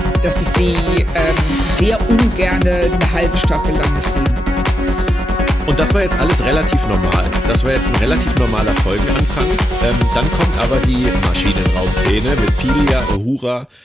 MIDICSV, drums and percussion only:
0, 0, Header, 1, 2, 480
1, 0, Start_track
1, 0, Key_signature, 6, "major"
1, 0, Tempo, 410959
1, 174, Time_signature, 4, 2, 24, 8
1, 15386, End_track
2, 0, Start_track
2, 0, Title_t, "Drums"
2, 54, Note_on_c, 9, 42, 40
2, 171, Note_off_c, 9, 42, 0
2, 174, Note_on_c, 9, 36, 106
2, 174, Note_on_c, 9, 42, 97
2, 291, Note_off_c, 9, 36, 0
2, 291, Note_off_c, 9, 42, 0
2, 294, Note_on_c, 9, 42, 45
2, 411, Note_off_c, 9, 42, 0
2, 414, Note_on_c, 9, 46, 102
2, 531, Note_off_c, 9, 46, 0
2, 534, Note_on_c, 9, 42, 41
2, 651, Note_off_c, 9, 42, 0
2, 654, Note_on_c, 9, 36, 124
2, 654, Note_on_c, 9, 39, 123
2, 654, Note_on_c, 9, 42, 96
2, 771, Note_off_c, 9, 36, 0
2, 771, Note_off_c, 9, 39, 0
2, 771, Note_off_c, 9, 42, 0
2, 775, Note_on_c, 9, 42, 42
2, 891, Note_off_c, 9, 42, 0
2, 894, Note_on_c, 9, 39, 64
2, 894, Note_on_c, 9, 46, 105
2, 1011, Note_off_c, 9, 39, 0
2, 1011, Note_off_c, 9, 46, 0
2, 1014, Note_on_c, 9, 42, 43
2, 1131, Note_off_c, 9, 42, 0
2, 1134, Note_on_c, 9, 36, 114
2, 1134, Note_on_c, 9, 42, 101
2, 1251, Note_off_c, 9, 36, 0
2, 1251, Note_off_c, 9, 42, 0
2, 1254, Note_on_c, 9, 42, 43
2, 1371, Note_off_c, 9, 42, 0
2, 1374, Note_on_c, 9, 46, 106
2, 1491, Note_off_c, 9, 46, 0
2, 1494, Note_on_c, 9, 42, 43
2, 1611, Note_off_c, 9, 42, 0
2, 1614, Note_on_c, 9, 36, 113
2, 1614, Note_on_c, 9, 39, 119
2, 1614, Note_on_c, 9, 42, 96
2, 1731, Note_off_c, 9, 36, 0
2, 1731, Note_off_c, 9, 39, 0
2, 1731, Note_off_c, 9, 42, 0
2, 1734, Note_on_c, 9, 42, 42
2, 1851, Note_off_c, 9, 42, 0
2, 1854, Note_on_c, 9, 46, 99
2, 1971, Note_off_c, 9, 46, 0
2, 1974, Note_on_c, 9, 46, 60
2, 2091, Note_off_c, 9, 46, 0
2, 2094, Note_on_c, 9, 36, 110
2, 2094, Note_on_c, 9, 42, 100
2, 2211, Note_off_c, 9, 36, 0
2, 2211, Note_off_c, 9, 42, 0
2, 2214, Note_on_c, 9, 42, 44
2, 2331, Note_off_c, 9, 42, 0
2, 2334, Note_on_c, 9, 46, 105
2, 2451, Note_off_c, 9, 46, 0
2, 2454, Note_on_c, 9, 42, 43
2, 2571, Note_off_c, 9, 42, 0
2, 2574, Note_on_c, 9, 36, 126
2, 2574, Note_on_c, 9, 39, 121
2, 2574, Note_on_c, 9, 42, 97
2, 2691, Note_off_c, 9, 36, 0
2, 2691, Note_off_c, 9, 39, 0
2, 2691, Note_off_c, 9, 42, 0
2, 2694, Note_on_c, 9, 42, 40
2, 2811, Note_off_c, 9, 42, 0
2, 2814, Note_on_c, 9, 46, 100
2, 2931, Note_off_c, 9, 46, 0
2, 2934, Note_on_c, 9, 42, 44
2, 3051, Note_off_c, 9, 42, 0
2, 3054, Note_on_c, 9, 36, 114
2, 3054, Note_on_c, 9, 42, 95
2, 3171, Note_off_c, 9, 36, 0
2, 3171, Note_off_c, 9, 42, 0
2, 3174, Note_on_c, 9, 42, 43
2, 3291, Note_off_c, 9, 42, 0
2, 3294, Note_on_c, 9, 46, 109
2, 3411, Note_off_c, 9, 46, 0
2, 3414, Note_on_c, 9, 42, 42
2, 3531, Note_off_c, 9, 42, 0
2, 3534, Note_on_c, 9, 36, 112
2, 3534, Note_on_c, 9, 39, 120
2, 3534, Note_on_c, 9, 42, 94
2, 3651, Note_off_c, 9, 36, 0
2, 3651, Note_off_c, 9, 39, 0
2, 3651, Note_off_c, 9, 42, 0
2, 3654, Note_on_c, 9, 42, 41
2, 3771, Note_off_c, 9, 42, 0
2, 3774, Note_on_c, 9, 46, 102
2, 3891, Note_off_c, 9, 46, 0
2, 3894, Note_on_c, 9, 42, 41
2, 4011, Note_off_c, 9, 42, 0
2, 4014, Note_on_c, 9, 36, 117
2, 4014, Note_on_c, 9, 42, 97
2, 4131, Note_off_c, 9, 36, 0
2, 4131, Note_off_c, 9, 42, 0
2, 4134, Note_on_c, 9, 42, 41
2, 4251, Note_off_c, 9, 42, 0
2, 4254, Note_on_c, 9, 46, 105
2, 4371, Note_off_c, 9, 46, 0
2, 4374, Note_on_c, 9, 42, 40
2, 4491, Note_off_c, 9, 42, 0
2, 4494, Note_on_c, 9, 36, 127
2, 4494, Note_on_c, 9, 39, 126
2, 4494, Note_on_c, 9, 42, 95
2, 4611, Note_off_c, 9, 36, 0
2, 4611, Note_off_c, 9, 39, 0
2, 4611, Note_off_c, 9, 42, 0
2, 4614, Note_on_c, 9, 42, 42
2, 4731, Note_off_c, 9, 42, 0
2, 4734, Note_on_c, 9, 39, 64
2, 4734, Note_on_c, 9, 46, 108
2, 4851, Note_off_c, 9, 39, 0
2, 4851, Note_off_c, 9, 46, 0
2, 4854, Note_on_c, 9, 42, 42
2, 4971, Note_off_c, 9, 42, 0
2, 4974, Note_on_c, 9, 36, 121
2, 4974, Note_on_c, 9, 42, 91
2, 5091, Note_off_c, 9, 36, 0
2, 5091, Note_off_c, 9, 42, 0
2, 5094, Note_on_c, 9, 42, 41
2, 5211, Note_off_c, 9, 42, 0
2, 5214, Note_on_c, 9, 46, 111
2, 5331, Note_off_c, 9, 46, 0
2, 5334, Note_on_c, 9, 42, 42
2, 5451, Note_off_c, 9, 42, 0
2, 5454, Note_on_c, 9, 36, 115
2, 5454, Note_on_c, 9, 39, 125
2, 5454, Note_on_c, 9, 42, 95
2, 5571, Note_off_c, 9, 36, 0
2, 5571, Note_off_c, 9, 39, 0
2, 5571, Note_off_c, 9, 42, 0
2, 5574, Note_on_c, 9, 42, 38
2, 5691, Note_off_c, 9, 42, 0
2, 5694, Note_on_c, 9, 46, 105
2, 5811, Note_off_c, 9, 46, 0
2, 5814, Note_on_c, 9, 46, 61
2, 5931, Note_off_c, 9, 46, 0
2, 5934, Note_on_c, 9, 36, 116
2, 5934, Note_on_c, 9, 42, 86
2, 6051, Note_off_c, 9, 36, 0
2, 6051, Note_off_c, 9, 42, 0
2, 6054, Note_on_c, 9, 42, 42
2, 6171, Note_off_c, 9, 42, 0
2, 6174, Note_on_c, 9, 46, 118
2, 6291, Note_off_c, 9, 46, 0
2, 6294, Note_on_c, 9, 42, 40
2, 6411, Note_off_c, 9, 42, 0
2, 6414, Note_on_c, 9, 36, 127
2, 6414, Note_on_c, 9, 39, 127
2, 6414, Note_on_c, 9, 42, 95
2, 6531, Note_off_c, 9, 36, 0
2, 6531, Note_off_c, 9, 39, 0
2, 6531, Note_off_c, 9, 42, 0
2, 6534, Note_on_c, 9, 42, 40
2, 6651, Note_off_c, 9, 42, 0
2, 6654, Note_on_c, 9, 46, 116
2, 6771, Note_off_c, 9, 46, 0
2, 6775, Note_on_c, 9, 42, 40
2, 6891, Note_off_c, 9, 42, 0
2, 6894, Note_on_c, 9, 36, 124
2, 6894, Note_on_c, 9, 42, 93
2, 7011, Note_off_c, 9, 36, 0
2, 7011, Note_off_c, 9, 42, 0
2, 7014, Note_on_c, 9, 42, 40
2, 7131, Note_off_c, 9, 42, 0
2, 7134, Note_on_c, 9, 46, 116
2, 7251, Note_off_c, 9, 46, 0
2, 7254, Note_on_c, 9, 42, 39
2, 7371, Note_off_c, 9, 42, 0
2, 7374, Note_on_c, 9, 36, 126
2, 7374, Note_on_c, 9, 39, 121
2, 7374, Note_on_c, 9, 42, 90
2, 7491, Note_off_c, 9, 36, 0
2, 7491, Note_off_c, 9, 39, 0
2, 7491, Note_off_c, 9, 42, 0
2, 7494, Note_on_c, 9, 42, 39
2, 7611, Note_off_c, 9, 42, 0
2, 7614, Note_on_c, 9, 46, 105
2, 7731, Note_off_c, 9, 46, 0
2, 7854, Note_on_c, 9, 36, 114
2, 7854, Note_on_c, 9, 42, 88
2, 7971, Note_off_c, 9, 36, 0
2, 7971, Note_off_c, 9, 42, 0
2, 7975, Note_on_c, 9, 42, 40
2, 8091, Note_off_c, 9, 42, 0
2, 8094, Note_on_c, 9, 46, 109
2, 8211, Note_off_c, 9, 46, 0
2, 8215, Note_on_c, 9, 42, 39
2, 8331, Note_off_c, 9, 42, 0
2, 8334, Note_on_c, 9, 36, 127
2, 8334, Note_on_c, 9, 39, 122
2, 8334, Note_on_c, 9, 42, 85
2, 8451, Note_off_c, 9, 36, 0
2, 8451, Note_off_c, 9, 39, 0
2, 8451, Note_off_c, 9, 42, 0
2, 8455, Note_on_c, 9, 42, 41
2, 8571, Note_off_c, 9, 42, 0
2, 8575, Note_on_c, 9, 39, 59
2, 8575, Note_on_c, 9, 46, 117
2, 8691, Note_off_c, 9, 39, 0
2, 8691, Note_off_c, 9, 46, 0
2, 8694, Note_on_c, 9, 42, 41
2, 8811, Note_off_c, 9, 42, 0
2, 8814, Note_on_c, 9, 36, 122
2, 8814, Note_on_c, 9, 42, 90
2, 8931, Note_off_c, 9, 36, 0
2, 8931, Note_off_c, 9, 42, 0
2, 8934, Note_on_c, 9, 42, 38
2, 9051, Note_off_c, 9, 42, 0
2, 9054, Note_on_c, 9, 46, 114
2, 9171, Note_off_c, 9, 46, 0
2, 9175, Note_on_c, 9, 42, 38
2, 9291, Note_off_c, 9, 42, 0
2, 9294, Note_on_c, 9, 36, 117
2, 9294, Note_on_c, 9, 39, 116
2, 9294, Note_on_c, 9, 42, 88
2, 9411, Note_off_c, 9, 36, 0
2, 9411, Note_off_c, 9, 39, 0
2, 9411, Note_off_c, 9, 42, 0
2, 9414, Note_on_c, 9, 42, 38
2, 9531, Note_off_c, 9, 42, 0
2, 9534, Note_on_c, 9, 46, 108
2, 9651, Note_off_c, 9, 46, 0
2, 9654, Note_on_c, 9, 46, 65
2, 9771, Note_off_c, 9, 46, 0
2, 9774, Note_on_c, 9, 36, 114
2, 9774, Note_on_c, 9, 42, 89
2, 9774, Note_on_c, 9, 51, 66
2, 9891, Note_off_c, 9, 36, 0
2, 9891, Note_off_c, 9, 42, 0
2, 9891, Note_off_c, 9, 51, 0
2, 9894, Note_on_c, 9, 42, 38
2, 10011, Note_off_c, 9, 42, 0
2, 10014, Note_on_c, 9, 46, 106
2, 10131, Note_off_c, 9, 46, 0
2, 10134, Note_on_c, 9, 42, 40
2, 10251, Note_off_c, 9, 42, 0
2, 10254, Note_on_c, 9, 36, 127
2, 10254, Note_on_c, 9, 39, 116
2, 10254, Note_on_c, 9, 42, 87
2, 10254, Note_on_c, 9, 51, 71
2, 10371, Note_off_c, 9, 36, 0
2, 10371, Note_off_c, 9, 39, 0
2, 10371, Note_off_c, 9, 42, 0
2, 10371, Note_off_c, 9, 51, 0
2, 10374, Note_on_c, 9, 42, 40
2, 10491, Note_off_c, 9, 42, 0
2, 10494, Note_on_c, 9, 46, 106
2, 10611, Note_off_c, 9, 46, 0
2, 10614, Note_on_c, 9, 42, 39
2, 10731, Note_off_c, 9, 42, 0
2, 10734, Note_on_c, 9, 36, 117
2, 10734, Note_on_c, 9, 42, 89
2, 10734, Note_on_c, 9, 51, 69
2, 10851, Note_off_c, 9, 36, 0
2, 10851, Note_off_c, 9, 42, 0
2, 10851, Note_off_c, 9, 51, 0
2, 10854, Note_on_c, 9, 42, 38
2, 10971, Note_off_c, 9, 42, 0
2, 10974, Note_on_c, 9, 46, 104
2, 11091, Note_off_c, 9, 46, 0
2, 11094, Note_on_c, 9, 42, 38
2, 11211, Note_off_c, 9, 42, 0
2, 11214, Note_on_c, 9, 36, 119
2, 11214, Note_on_c, 9, 39, 115
2, 11214, Note_on_c, 9, 42, 88
2, 11214, Note_on_c, 9, 51, 63
2, 11331, Note_off_c, 9, 36, 0
2, 11331, Note_off_c, 9, 39, 0
2, 11331, Note_off_c, 9, 42, 0
2, 11331, Note_off_c, 9, 51, 0
2, 11334, Note_on_c, 9, 42, 39
2, 11451, Note_off_c, 9, 42, 0
2, 11454, Note_on_c, 9, 46, 100
2, 11571, Note_off_c, 9, 46, 0
2, 11574, Note_on_c, 9, 42, 38
2, 11691, Note_off_c, 9, 42, 0
2, 11694, Note_on_c, 9, 36, 107
2, 11694, Note_on_c, 9, 42, 89
2, 11694, Note_on_c, 9, 51, 70
2, 11811, Note_off_c, 9, 36, 0
2, 11811, Note_off_c, 9, 42, 0
2, 11811, Note_off_c, 9, 51, 0
2, 11814, Note_on_c, 9, 42, 41
2, 11931, Note_off_c, 9, 42, 0
2, 11934, Note_on_c, 9, 46, 108
2, 12051, Note_off_c, 9, 46, 0
2, 12054, Note_on_c, 9, 42, 40
2, 12171, Note_off_c, 9, 42, 0
2, 12174, Note_on_c, 9, 36, 122
2, 12174, Note_on_c, 9, 39, 118
2, 12174, Note_on_c, 9, 42, 97
2, 12174, Note_on_c, 9, 51, 74
2, 12291, Note_off_c, 9, 36, 0
2, 12291, Note_off_c, 9, 39, 0
2, 12291, Note_off_c, 9, 42, 0
2, 12291, Note_off_c, 9, 51, 0
2, 12294, Note_on_c, 9, 42, 40
2, 12411, Note_off_c, 9, 42, 0
2, 12414, Note_on_c, 9, 39, 58
2, 12414, Note_on_c, 9, 46, 102
2, 12531, Note_off_c, 9, 39, 0
2, 12531, Note_off_c, 9, 46, 0
2, 12534, Note_on_c, 9, 42, 41
2, 12651, Note_off_c, 9, 42, 0
2, 12654, Note_on_c, 9, 36, 118
2, 12654, Note_on_c, 9, 42, 95
2, 12654, Note_on_c, 9, 51, 69
2, 12771, Note_off_c, 9, 36, 0
2, 12771, Note_off_c, 9, 42, 0
2, 12771, Note_off_c, 9, 51, 0
2, 12774, Note_on_c, 9, 42, 39
2, 12891, Note_off_c, 9, 42, 0
2, 12894, Note_on_c, 9, 46, 100
2, 13011, Note_off_c, 9, 46, 0
2, 13014, Note_on_c, 9, 42, 40
2, 13131, Note_off_c, 9, 42, 0
2, 13134, Note_on_c, 9, 36, 113
2, 13134, Note_on_c, 9, 39, 111
2, 13134, Note_on_c, 9, 42, 88
2, 13134, Note_on_c, 9, 51, 68
2, 13251, Note_off_c, 9, 36, 0
2, 13251, Note_off_c, 9, 39, 0
2, 13251, Note_off_c, 9, 42, 0
2, 13251, Note_off_c, 9, 51, 0
2, 13254, Note_on_c, 9, 42, 41
2, 13371, Note_off_c, 9, 42, 0
2, 13374, Note_on_c, 9, 46, 98
2, 13491, Note_off_c, 9, 46, 0
2, 13494, Note_on_c, 9, 46, 55
2, 13611, Note_off_c, 9, 46, 0
2, 13614, Note_on_c, 9, 36, 109
2, 13614, Note_on_c, 9, 42, 97
2, 13614, Note_on_c, 9, 51, 73
2, 13731, Note_off_c, 9, 36, 0
2, 13731, Note_off_c, 9, 42, 0
2, 13731, Note_off_c, 9, 51, 0
2, 13734, Note_on_c, 9, 42, 44
2, 13851, Note_off_c, 9, 42, 0
2, 13854, Note_on_c, 9, 46, 99
2, 13971, Note_off_c, 9, 46, 0
2, 13974, Note_on_c, 9, 42, 44
2, 14091, Note_off_c, 9, 42, 0
2, 14094, Note_on_c, 9, 36, 122
2, 14094, Note_on_c, 9, 39, 124
2, 14094, Note_on_c, 9, 42, 100
2, 14094, Note_on_c, 9, 51, 69
2, 14211, Note_off_c, 9, 36, 0
2, 14211, Note_off_c, 9, 39, 0
2, 14211, Note_off_c, 9, 42, 0
2, 14211, Note_off_c, 9, 51, 0
2, 14214, Note_on_c, 9, 42, 42
2, 14331, Note_off_c, 9, 42, 0
2, 14334, Note_on_c, 9, 46, 102
2, 14451, Note_off_c, 9, 46, 0
2, 14454, Note_on_c, 9, 42, 42
2, 14571, Note_off_c, 9, 42, 0
2, 14574, Note_on_c, 9, 36, 119
2, 14574, Note_on_c, 9, 42, 99
2, 14574, Note_on_c, 9, 51, 71
2, 14691, Note_off_c, 9, 36, 0
2, 14691, Note_off_c, 9, 42, 0
2, 14691, Note_off_c, 9, 51, 0
2, 14694, Note_on_c, 9, 42, 42
2, 14811, Note_off_c, 9, 42, 0
2, 14814, Note_on_c, 9, 46, 105
2, 14931, Note_off_c, 9, 46, 0
2, 14934, Note_on_c, 9, 42, 42
2, 15051, Note_off_c, 9, 42, 0
2, 15054, Note_on_c, 9, 36, 117
2, 15054, Note_on_c, 9, 39, 120
2, 15054, Note_on_c, 9, 42, 100
2, 15054, Note_on_c, 9, 51, 68
2, 15171, Note_off_c, 9, 36, 0
2, 15171, Note_off_c, 9, 39, 0
2, 15171, Note_off_c, 9, 42, 0
2, 15171, Note_off_c, 9, 51, 0
2, 15174, Note_on_c, 9, 42, 41
2, 15291, Note_off_c, 9, 42, 0
2, 15294, Note_on_c, 9, 46, 99
2, 15386, Note_off_c, 9, 46, 0
2, 15386, End_track
0, 0, End_of_file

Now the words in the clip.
dass ich sie ähm, sehr ungerne eine halbe Staffel lang nicht sehen würde. Und das war jetzt alles relativ normal. Das war jetzt ein relativ normaler Folgenanfang. Ähm, dann kommt aber die Maschinenraumszene mit Pilia, Uhura